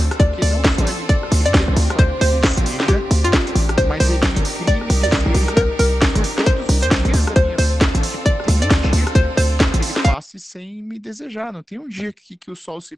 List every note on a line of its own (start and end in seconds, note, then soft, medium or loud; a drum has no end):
0.00 3.74 C4 medium
0.00 10.14 D4 medium
0.00 3.74 F4 medium
0.00 1.75 A4 medium
0.00 0.13 C5 loud
0.11 cross-stick medium
0.11 closed hi-hat soft
0.20 0.31 D2 loud
0.20 0.35 D5 loud
0.20 kick loud
0.20 closed hi-hat medium
0.42 0.75 D2 medium
0.42 0.70 D5 medium
0.42 open hi-hat loud
0.64 kick loud
0.64 snare loud
0.64 closed hi-hat medium
0.78 0.85 A1 loud
0.78 closed hi-hat medium
0.87 open hi-hat medium
1.09 1.30 D5 medium
1.09 kick loud
1.09 closed hi-hat medium
1.23 cross-stick soft
1.32 1.47 D2 loud
1.32 open hi-hat loud
1.45 1.53 G2 medium
1.45 1.92 D5 loud
1.45 closed hi-hat medium
1.54 1.65 D2 medium
1.54 kick loud
1.54 snare loud
1.54 closed hi-hat medium
1.68 1.75 C2 loud
1.76 1.88 D2 loud
1.76 7.10 G4 medium
1.76 open hi-hat medium
1.90 cross-stick medium
1.90 closed hi-hat soft
1.99 2.10 D2 loud
1.99 2.14 C5 loud
1.99 kick loud
1.99 closed hi-hat medium
2.21 2.54 D2 medium
2.21 2.49 C5 medium
2.21 open hi-hat loud
2.43 kick loud
2.43 snare loud
2.43 closed hi-hat medium
2.57 2.65 A1 loud
2.57 closed hi-hat medium
2.66 open hi-hat medium
2.80 snare medium
2.88 3.09 G4 medium
2.88 kick loud
2.88 closed hi-hat medium
3.11 3.26 D2 loud
3.11 open hi-hat loud
3.24 3.32 G2 medium
3.24 3.71 F4 loud
3.24 closed hi-hat medium
3.33 kick loud
3.33 snare loud
3.33 closed hi-hat medium
3.47 closed hi-hat soft
3.55 3.75 A1 loud
3.55 open hi-hat medium
3.69 cross-stick medium
3.69 closed hi-hat soft
3.78 3.89 C2 loud
3.78 7.10 D#4 medium
3.78 7.10 A#4 medium
3.78 3.93 C5 loud
3.78 kick loud
3.78 closed hi-hat medium
4.00 4.33 C2 medium
4.00 4.28 C5 medium
4.00 open hi-hat loud
4.23 kick loud
4.23 snare loud
4.23 closed hi-hat medium
4.36 4.44 G1 loud
4.36 closed hi-hat medium
4.45 open hi-hat medium
4.67 4.88 D5 medium
4.67 kick loud
4.67 closed hi-hat medium
4.81 cross-stick soft
4.90 5.05 C2 loud
4.90 open hi-hat loud
5.03 5.11 F2 medium
5.03 5.50 D5 loud
5.03 closed hi-hat medium
5.12 5.24 C2 medium
5.12 kick loud
5.12 snare loud
5.12 closed hi-hat medium
5.26 5.33 A#1 loud
5.34 5.46 C2 loud
5.34 open hi-hat medium
5.48 cross-stick medium
5.48 closed hi-hat soft
5.57 5.68 C2 loud
5.57 5.72 A#4 loud
5.57 kick loud
5.57 closed hi-hat medium
5.79 6.12 C2 medium
5.79 6.07 A#4 medium
5.79 open hi-hat loud
6.02 kick loud
6.02 snare loud
6.02 closed hi-hat medium
6.15 6.23 G1 medium
6.15 closed hi-hat medium
6.24 open hi-hat medium
6.38 snare medium
6.46 6.67 C5 medium
6.46 kick loud
6.46 closed hi-hat medium
6.69 6.84 C2 loud
6.69 open hi-hat loud
6.82 6.90 F2 medium
6.82 7.29 C5 loud
6.82 closed hi-hat medium
6.91 7.03 C2 medium
6.91 kick loud
6.91 snare loud
6.91 closed hi-hat medium
7.05 7.12 A#1 loud
7.05 closed hi-hat soft
7.14 7.25 D2 loud
7.14 10.14 C4 medium
7.14 10.14 F4 medium
7.14 10.14 A4 medium
7.14 open hi-hat loud
7.27 cross-stick medium
7.27 closed hi-hat soft
7.36 7.48 D2 loud
7.36 7.51 C5 loud
7.36 kick loud
7.36 closed hi-hat medium
7.58 7.91 D2 medium
7.58 7.86 C5 medium
7.58 open hi-hat loud
7.81 kick loud
7.81 snare loud
7.81 closed hi-hat medium
7.95 8.02 A1 medium
7.95 closed hi-hat medium
8.03 open hi-hat loud
8.26 8.46 D5 loud
8.26 kick loud
8.26 closed hi-hat medium
8.40 cross-stick soft
8.48 8.63 D2 loud
8.48 open hi-hat loud
8.62 8.69 G2 medium
8.62 9.08 D5 loud
8.62 closed hi-hat medium
8.70 8.82 D2 medium
8.70 kick loud
8.70 snare loud
8.70 closed hi-hat medium
8.84 8.91 C2 loud
8.93 9.04 D2 loud
8.93 open hi-hat loud
9.07 cross-stick medium
9.07 closed hi-hat soft
9.15 9.27 D2 loud
9.15 9.31 C5 loud
9.15 kick loud
9.15 closed hi-hat medium
9.37 9.70 D2 medium
9.37 9.65 C5 medium
9.37 open hi-hat loud
9.60 kick loud
9.60 snare loud
9.60 closed hi-hat medium
9.74 9.81 A1 loud
9.74 closed hi-hat medium
9.82 open hi-hat loud
9.96 snare medium
10.04 10.14 F5 medium
10.04 kick loud
10.04 closed hi-hat medium